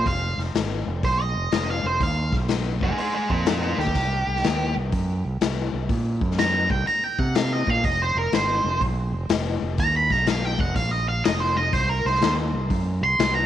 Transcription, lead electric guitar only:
0.07 F5
1.05 C5
1.22 D#5
1.70 F5
1.86 C5
2.03 F5
2.83 D#4 C5
2.99 D#4 C5
3.14 D#4 C5
3.31 F4 A#4
3.48 F4 A#4
3.62 F4 A#4
3.79 G4
6.39 A#5
6.71 G5
6.87 A#5
7.04 G5
7.19 F#5
7.35 F5
7.53 D#5
7.70 F5
7.85 D#5
8.02 C5
8.18 A#4
8.34 C5
9.80 A#5
9.96 B5
10.12 A#5
10.27 F5
10.45 G5
10.61 F#5
10.76 F5
10.91 D#5
11.09 F5
11.24 D#5
11.40 C5
11.57 D#5
11.73 C5
11.89 A#4
12.06 C5
13.04 C6
13.35 A#5

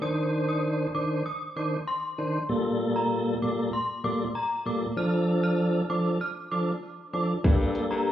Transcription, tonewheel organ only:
0.01 D#3 D4 C5
0.94 D#3 D4 C5
1.56 D#3 D4 C5
2.18 D#3 D4 C5
2.49 A#2 G3 A#3 A4
3.42 A#2 G3 A#3 A4
4.04 A#2 G3 A#3 A4
4.66 A#2 G3 A#3 A4
4.96 F3 D4 A4
5.90 F3 D4 A4
6.52 F3 D4 A4
7.13 F3 D4 A4
7.44 G3 A#3 A4

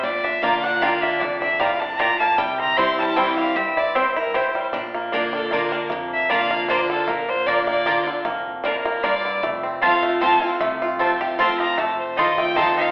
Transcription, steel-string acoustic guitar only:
0.03 A#2
0.42 D3 A#3 D4 F4
0.81 D3 A#3 D4 F4
1.21 F2
1.60 A2
1.99 A#2
2.38 C3
2.77 E3 G3 C4 E4
3.16 E3 G3 C4 E4
3.56 G2
3.96 G2
4.35 A2
4.74 A#2
5.13 D3 A#3 D4 F4
5.53 D3 A#3 D4 F4
5.92 F2
6.30 D3 A#3 D4 F4
6.69 D3 A#3 D4 F4
7.09 A#2
7.47 D3 A#3 D4 F4
7.86 D3 A#3 D4 F4
8.07 D4 F4
8.25 F2
8.65 A2
9.04 G2
9.43 F2
9.82 F3 A3 C4 F4
10.21 F3 A3 C4 F4
10.43 C4 F4
10.61 C3
10.99 F3 A3 C4 F4
11.39 F3 A3 C4 F4
11.79 F2
12.17 D#3 A3 C4 F4
12.56 D#3 A3 C4 F4

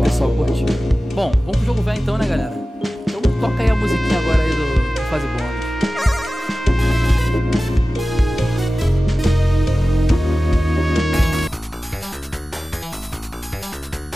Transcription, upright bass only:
Already playing: A#1
1.53 A#1
1.96 F1
3.25 A#1
6.67 A#1
8.39 A#1
8.82 F1
9.24 F1
9.67 F1
10.10 D#2

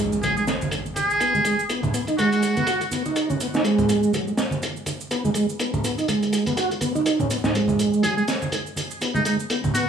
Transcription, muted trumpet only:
0.23 G#4
0.37 G#4
0.96 G#4
2.18 F#4
8.03 G#4
8.17 G#4
9.15 D#4
9.26 D#4
9.75 F#4

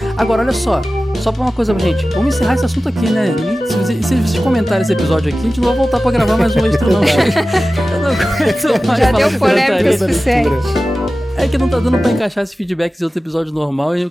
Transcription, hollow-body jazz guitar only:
0.20 G3 A#3 E4
1.68 G3 A#3 E4
2.96 F3 B3 D4
3.27 A3 D4 F#4
3.71 A3 D4 F#4
4.03 E3 G#3 D4 F4
4.98 G3 C4 E4
5.31 G3 C4 E4
6.81 D3 A3 C4 F#4
7.13 G3 D4 F4 B4
7.78 G3 D4 F4 B4
9.04 G3 D4 F4 B4
10.46 B4
10.65 G4
10.78 A4
10.96 B4
11.09 A#4
11.60 F4
11.75 E4
11.93 F4
12.07 D#4

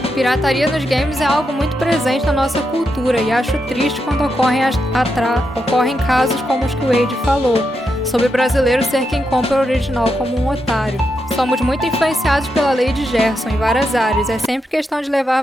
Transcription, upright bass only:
0.04 A1
0.35 B1
0.66 C2
0.98 D2
1.61 A1
2.23 D2
2.86 A1
3.48 D2
4.11 A1
4.74 A1
5.36 E2
5.99 D2
6.61 A1
7.24 D2
7.87 A1
8.49 D2
9.12 A1
9.74 G1
10.37 B1
10.68 C2
10.99 D2
11.62 A1
12.25 D2
12.87 A1
13.50 D2
14.13 A1

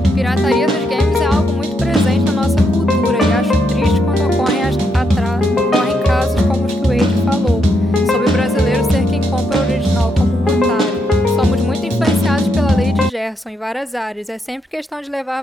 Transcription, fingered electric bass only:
0.05 F2
0.53 muted fingered electric bass stroke
0.85 muted fingered electric bass stroke
1.01 D#2
1.32 F2
1.79 C#2
1.95 F#2
2.43 E2
2.58 F2
3.06 muted fingered electric bass stroke
3.22 F2
3.38 muted fingered electric bass stroke
3.54 D2
3.85 F2
4.48 muted fingered electric bass stroke
4.64 D2
4.95 E2
5.11 F2
5.58 muted fingered electric bass stroke
5.90 muted fingered electric bass stroke
6.06 D#2
6.38 F2
6.85 C#2
7.00 F#2
7.48 E2
7.64 F2
8.12 muted fingered electric bass stroke
8.28 F2
8.44 muted fingered electric bass stroke
8.60 D2
8.91 F2
9.55 D2
9.86 F2
10.17 F2
10.65 muted fingered electric bass stroke
10.96 muted fingered electric bass stroke
11.12 G2
11.43 F2
11.91 A#2
12.06 F#2
12.54 E2
12.69 F2

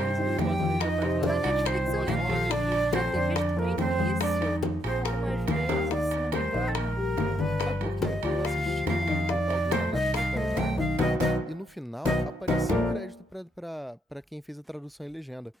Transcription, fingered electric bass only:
Already playing: G2
0.38 F2
1.45 C2
2.08 A#1
3.14 F2
3.77 F2
4.84 A#1
5.48 D#2
6.54 A#1
7.17 G1
8.23 D2
8.87 F2
9.93 C2
10.57 B1
10.99 B1
11.21 B1
12.06 B1
12.49 B1
12.70 A#1

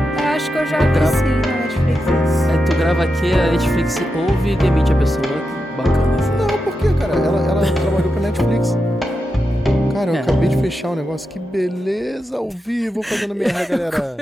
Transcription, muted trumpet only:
Already playing: G4
1.13 A4
1.46 C5
2.40 A#4
3.65 F4
4.92 G4
6.18 A4
6.49 C5
7.43 A#4
8.70 F4
9.66 D#4
10.29 D#4

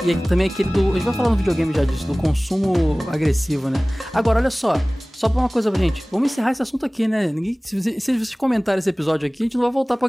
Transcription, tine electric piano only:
Already playing: G#3 B3 D#4 E4 B4
0.13 G#3 B3 D#4 E4 B4

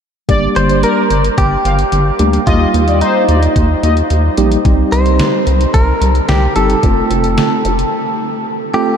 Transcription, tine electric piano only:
0.29 G3 A#3 D4 G4
2.20 G3 A#3 D4 G4
2.47 G3 A#3 D#4 G4
4.38 G3 A#3 D#4 G4
4.65 G3 C4 D#4 G4
6.56 G3 C4 D#4 G4
6.83 A3 C4 F4 A4
8.74 A3 C4 F4 A4

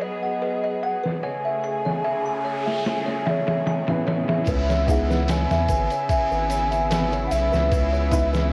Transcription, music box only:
0.02 D#5
0.23 F#5
0.42 B4
0.64 D#5
0.83 F#5
1.04 B4
1.23 C#5
1.45 E5
1.64 G#5
1.85 C#5
2.04 E5
2.26 G#5
2.45 C#5
2.66 E5
2.85 G#5
3.06 C#5
3.26 E5
3.48 E5
3.67 G#5
3.88 C#5
4.07 C#5
4.29 E5
4.48 B4
4.69 C#5
4.89 E5
5.10 B4
5.30 C#5
5.51 E5
5.70 B4
5.92 C#5
6.10 E5
6.31 B4
6.50 C#5
6.71 E5
6.90 B4
7.12 C#5
7.31 E5
7.52 B4
7.72 B4
7.93 C#5
8.12 E5
8.33 B4

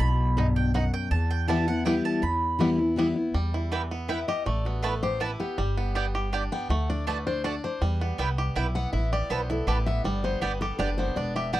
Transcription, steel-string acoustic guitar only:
0.00 B2
0.37 G2
0.74 F#2
1.12 E2
1.48 E3 G3 B3 E4
1.67 B3 E4
1.85 E3 G3 B3 E4
2.22 E2
2.59 E3 G3 B3 E4
2.78 B3 E4
2.96 E3 G3 B3 E4
3.16 B3 E4
4.09 E5
4.28 D#5
4.46 D5
4.65 F#4
4.82 A4
5.03 C5
5.21 B4
5.40 G4
6.52 G5
6.70 F#5
6.90 D5
7.07 B4
7.27 C5
7.44 D5
7.64 C5
7.82 B4
8.75 F#5
8.93 E5
9.13 D5
9.30 C5
9.51 A4
9.68 B4
9.86 E5
10.04 D5
10.24 C5
10.42 B4
10.61 A4
10.79 B4
10.98 C5
11.16 D5
11.36 E5
11.53 F#5

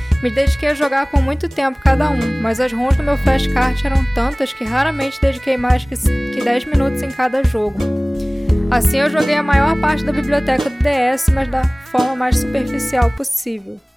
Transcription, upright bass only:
0.00 B1
0.12 C#2
0.47 B1
1.04 muted upright bass stroke
1.16 D#2
1.86 C#2
2.20 E2
2.56 E1
2.90 F#1
4.65 A1
5.58 B1
5.70 C#2
6.06 B1
6.63 muted upright bass stroke
6.75 D#2
7.67 C#2
7.79 F2
8.14 F1
8.49 F#1
9.53 G#1
11.28 F#1
12.32 A1
13.02 B1

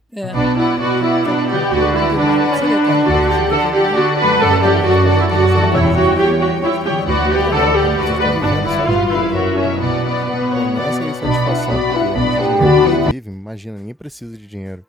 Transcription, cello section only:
0.35 B2
0.80 B2
1.26 B2
1.71 D3
2.17 D3
2.62 D3
3.06 D3
3.50 D3
3.95 D3
4.41 F#2
4.85 F#2
5.30 F#2
5.74 E2
6.17 E2
6.63 E2
7.07 D2
7.52 D2
7.97 D2
8.42 G2
8.88 G2
9.35 F#2
9.82 B2
10.29 B2
10.76 B2
11.25 B2
11.70 B2
12.16 B2
12.61 D3
13.06 D3

